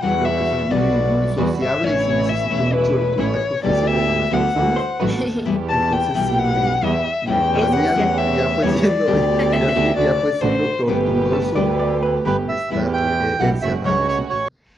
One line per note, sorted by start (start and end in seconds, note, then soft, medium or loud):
0.02 0.67 E2 medium
0.02 0.11 B2 medium
0.02 0.12 E3 medium
0.02 0.67 G3 medium
0.02 0.12 G3 medium
0.02 0.12 B3 medium
0.02 0.67 E4 medium
0.02 0.67 F#4 medium
0.02 0.12 F#4 medium
0.02 0.26 F#5 medium
0.25 0.73 E5 medium
0.70 1.35 B1 medium
0.70 0.79 B2 medium
0.70 0.80 E3 medium
0.70 1.35 G3 medium
0.70 0.80 G3 medium
0.70 0.79 B3 loud
0.70 1.35 E4 medium
0.70 1.35 F#4 medium
0.70 0.80 F#4 medium
0.70 1.39 D5 medium
1.37 1.57 E2 medium
1.37 1.47 B2 medium
1.37 1.47 E3 medium
1.37 1.57 G3 medium
1.37 1.47 G3 medium
1.37 1.47 B3 medium
1.37 1.57 E4 medium
1.37 1.47 F#4 medium
1.37 1.57 F#4 medium
1.61 1.82 G1 medium
1.61 1.86 E5 medium
1.82 2.47 A1 medium
1.82 1.92 E3 medium
1.82 2.47 A3 medium
1.82 1.92 A3 medium
1.82 2.47 C#4 medium
1.82 1.92 C#4 medium
1.82 2.47 E4 medium
1.82 1.92 E4 medium
1.82 2.31 C#5 medium
2.29 2.75 E5 medium
2.50 3.15 E1 medium
2.50 2.59 E3 medium
2.50 3.15 A3 medium
2.50 2.60 A3 medium
2.50 3.15 C#4 medium
2.50 2.60 C#4 medium
2.50 3.15 E4 medium
2.50 2.60 E4 medium
2.74 3.22 B4 medium
3.18 3.37 A1 medium
3.18 3.27 E3 medium
3.18 3.37 A3 medium
3.18 3.27 A3 medium
3.18 3.37 C#4 medium
3.18 3.28 C#4 medium
3.18 3.37 E4 medium
3.18 3.28 E4 medium
3.18 3.63 C#5 medium
3.63 4.29 D2 loud
3.63 3.72 D3 medium
3.63 3.72 G3 medium
3.63 4.28 B3 medium
3.63 3.73 B3 medium
3.63 4.28 D4 medium
3.63 4.29 G4 medium
3.63 3.73 G4 medium
3.63 3.89 D5 medium
3.87 4.35 E5 loud
4.31 4.51 D2 medium
4.31 4.40 D3 medium
4.31 4.41 F#3 medium
4.31 4.41 A3 medium
4.31 4.51 B3 medium
4.31 4.51 D4 medium
4.31 4.41 E4 loud
4.31 4.41 F#4 medium
4.31 4.51 G4 medium
4.31 5.01 F#5 medium
4.54 4.74 D2 medium
4.54 4.74 D4 medium
4.54 4.74 E4 medium
4.54 4.74 F#4 medium
4.76 4.98 C5 medium
5.00 5.20 A1 medium
5.00 5.09 D3 medium
5.00 5.09 F#3 medium
5.00 5.09 A3 medium
5.00 5.19 D4 medium
5.00 5.19 E4 medium
5.00 5.09 E4 medium
5.00 5.19 F#4 medium
5.00 5.10 F#4 medium
5.00 5.11 B4 medium
5.11 5.54 A4 medium
5.23 5.46 D2 medium
5.45 6.11 E2 medium
5.45 5.55 B2 medium
5.45 5.55 E3 medium
5.45 5.55 G3 medium
5.45 6.10 B3 medium
5.45 5.55 B3 medium
5.45 6.11 E4 medium
5.45 5.55 E4 medium
5.45 6.11 G4 medium
5.70 5.94 A5 medium
5.93 6.40 G5 medium
6.13 6.79 B1 medium
6.13 6.23 B2 medium
6.13 6.23 E3 medium
6.13 6.23 G3 medium
6.13 6.78 B3 medium
6.13 6.24 B3 medium
6.13 6.79 E4 medium
6.13 6.24 E4 medium
6.13 6.79 G4 medium
6.39 6.85 F#5 medium
6.81 7.01 E2 medium
6.81 6.91 B2 medium
6.81 6.91 E3 medium
6.81 6.91 G3 medium
6.81 7.01 B3 medium
6.81 6.91 B3 medium
6.81 7.01 E4 medium
6.81 6.91 E4 medium
6.81 7.01 G4 medium
6.81 7.28 E5 medium
7.27 7.92 E2 medium
7.27 7.36 E3 medium
7.27 7.36 G3 medium
7.27 7.92 A3 medium
7.27 7.92 C#4 medium
7.27 7.36 C#4 medium
7.27 7.37 E4 medium
7.27 7.92 G4 medium
7.27 7.74 G5 medium
7.73 8.19 F#5 medium
7.95 8.60 E2 medium
7.95 8.04 E3 medium
7.95 8.04 G3 medium
7.95 8.59 A3 medium
7.95 8.60 C#4 medium
7.95 8.04 C#4 loud
7.95 8.05 E4 loud
7.95 8.60 G4 medium
8.17 8.64 E5 medium
8.63 8.82 E2 medium
8.63 8.72 E3 medium
8.63 8.72 G3 medium
8.63 8.82 A3 medium
8.63 8.82 C#4 medium
8.63 8.72 C#4 medium
8.63 8.72 E4 loud
8.63 8.82 G4 medium
8.63 8.86 C#5 medium
8.85 9.54 D5 medium
9.07 9.72 D2 loud
9.07 9.16 D3 medium
9.07 9.17 G3 medium
9.07 9.72 B3 medium
9.07 9.17 B3 medium
9.07 9.72 D4 medium
9.07 9.72 G4 medium
9.07 9.17 G4 loud
9.52 9.96 E5 medium
9.75 9.94 D2 medium
9.75 9.84 D3 medium
9.75 9.84 A3 medium
9.75 9.94 B3 medium
9.75 9.94 D4 medium
9.75 9.84 D4 medium
9.75 9.84 F#4 loud
9.75 9.94 G4 medium
9.97 10.16 D2 medium
9.97 10.16 A3 medium
9.97 10.16 D4 medium
9.97 10.16 F#4 medium
9.97 10.42 D5 medium
10.41 10.61 A1 medium
10.41 10.51 D3 medium
10.41 10.61 A3 medium
10.41 10.52 A3 medium
10.41 10.61 D4 medium
10.41 10.52 D4 medium
10.41 10.61 F#4 medium
10.41 10.52 F#4 medium
10.41 10.87 C5 medium
10.87 11.52 G1 medium
10.87 10.96 D3 medium
10.87 10.97 G3 medium
10.87 11.52 A3 medium
10.87 11.52 B3 medium
10.87 10.97 B3 medium
10.87 11.52 G4 medium
10.87 10.97 G4 medium
10.87 12.44 B4 medium
11.33 11.54 A4 medium
11.55 12.21 D2 medium
11.55 11.65 D3 medium
11.55 11.65 G3 medium
11.55 12.22 A3 medium
11.55 12.22 B3 medium
11.55 11.65 B3 medium
11.55 11.65 G4 medium
11.55 12.22 G4 medium
11.55 11.78 D5 medium
11.79 12.02 D5 medium
12.03 12.24 B4 medium
12.25 12.44 G1 medium
12.25 12.34 D3 medium
12.25 12.34 G3 medium
12.25 12.44 A3 medium
12.25 12.45 B3 medium
12.25 12.35 B3 medium
12.25 12.68 G4 medium
12.25 12.45 G4 medium
12.25 12.35 G4 medium
12.25 12.36 B4 medium
12.49 12.70 E5 medium
12.70 13.36 E2 medium
12.70 12.80 B2 medium
12.70 12.80 E3 medium
12.70 12.80 G3 medium
12.70 13.36 B3 medium
12.70 12.80 B3 medium
12.70 13.36 E4 medium
12.70 12.80 E4 medium
12.70 13.36 G4 medium
12.70 12.82 E5 medium
12.94 13.41 G5 medium
13.39 13.59 B1 medium
13.39 13.49 C#3 medium
13.39 13.49 F#3 medium
13.39 13.49 A3 medium
13.39 13.59 B3 medium
13.39 13.49 C#4 medium
13.39 13.59 E4 medium
13.39 13.49 F#4 medium
13.39 13.59 G4 medium
13.39 13.50 F#5 medium
13.62 13.81 F#1 medium
13.62 13.81 A3 medium
13.62 13.81 C#4 medium
13.62 13.81 F#4 medium
13.62 13.72 E5 medium
13.84 14.30 C#2 medium
13.84 13.93 C#3 medium
13.84 13.94 F#3 medium
13.84 13.94 A3 medium
13.84 14.48 A3 medium
13.84 14.48 C#4 medium
13.84 13.94 C#4 medium
13.84 13.94 F#4 medium
13.84 14.48 F#4 medium
13.84 14.07 C#5 medium
14.08 14.18 C#5 medium
14.30 14.48 A1 soft
14.30 14.48 C#5 medium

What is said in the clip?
creo que soy muy, muy sociable y sí necesito mucho el contacto físico con las personas. Entonces sí me, me para mí ¿eh? ya fue siendo, ya, ya fue siendo torturoso estar eh, encerrado, ¿sí?